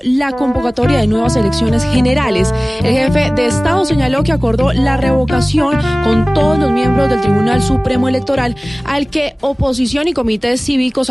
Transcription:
0.30 B3
0.54 E4
0.83 G1 D3 F4
1.13 E4
1.25 D2 B2
1.68 G1 D3 D4
1.95 D2 G3 B3
2.24 A3
2.37 B1, muted clean electric guitar stroke
2.80 G2 D3 B3
2.98 D4
3.08 G1 F3
3.50 G2 G3
3.91 B1 D3
4.18 B1 E3
4.61 B1 F3
4.75 B3
5.02 D2 G3 E4
5.30 G1 D3 F4
5.57 E4
5.72 D2 B2 D4
5.83 F4
6.13 G1 D3
6.26 G4
6.41 D2 G3
6.84 B1 F3
7.25 G2 D3
7.52 G1 F3
7.95 G2 G3
8.36 B1 D3
8.63 B1 E3
9.05 B1 F3
9.47 D2

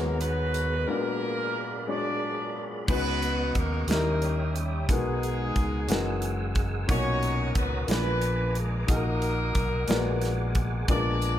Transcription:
Already playing: D#2 G#2 G#3 A#3 B3 D#4 F#4 G#4 A#4 C#5 A#5
0.20 B3 D#4 F#4 B4, closed hi-hat
0.54 closed hi-hat, tambourine
0.87 A#2 F#3 G#3 A#3 B3 D4 F4 G#4 A#4 D5 B5
1.86 F#3 G#3 D4 F4 G#4 C#5 D5
1.96 D5
2.87 C#2 C#3 G#3 B3 C#4 D#4 F#4 B4 D#5 F#5 C#6, kick, crash
3.22 closed hi-hat
3.55 D#2 A#3 A#4, kick, closed hi-hat
3.87 D#2 D#3 G3 A#3 C#4 D#4 E4 G4 A#4 C#5 E5 G5 D#6, snare, closed hi-hat
4.22 closed hi-hat
4.56 G3 G4, closed hi-hat
4.88 B1 B2 G#3 B3 D#4 F#4 G#4 A#4 F#5 G#5, kick, closed hi-hat
5.23 closed hi-hat
5.55 C#2, kick, closed hi-hat
5.87 F#1 E3 G#3 C#4 F#4 A#4 F#5 E6, closed hi-hat
5.92 snare
6.22 closed hi-hat
6.55 kick, closed hi-hat
6.88 B1 A#2 B2 C#4 D#4 F#4 A#4 C#5 F#5 A#5 D#6, kick, closed hi-hat
7.23 closed hi-hat
7.55 C#2 B3 B4, kick, closed hi-hat
7.87 A#1 A#2 A#3 D4 F4 G#4 B4 G#5 A#5 D6, closed hi-hat
7.91 B3 B4, snare
8.21 closed hi-hat
8.55 G#3 G#4, closed hi-hat
8.87 A#1 A#2 A#3 D#4 F#4 G#4 A#4 D#5 F#5 D#6, kick, closed hi-hat
8.96 A#4
9.22 closed hi-hat
9.55 B1, kick, closed hi-hat
9.88 A#1 A#2 G#3 B3 F#4 G#4 A#4 D5 G#5 D6, snare, closed hi-hat
10.21 snare, closed hi-hat
10.55 kick, closed hi-hat
10.88 A#1 A#2 G#3 B3 D4 F4 G#4 A#4 D5 A#5, kick, closed hi-hat
11.21 closed hi-hat, tambourine

